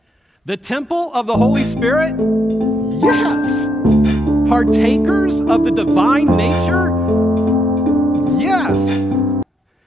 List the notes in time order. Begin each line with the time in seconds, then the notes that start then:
1.34 A1
1.76 C4
2.19 A3
2.60 C4
3.03 D4 A5 C6
3.09 G6
3.44 C4
3.84 D2
4.27 D4
4.67 A3
5.07 D4
5.47 E4
5.87 D4
6.28 F2
6.68 C4
7.08 A3
7.47 C4
7.86 D4
8.26 C4
8.69 G2
9.11 C4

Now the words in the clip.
The temple of the Holy Spirit? Yes. Partakers of the divine nature? Yes.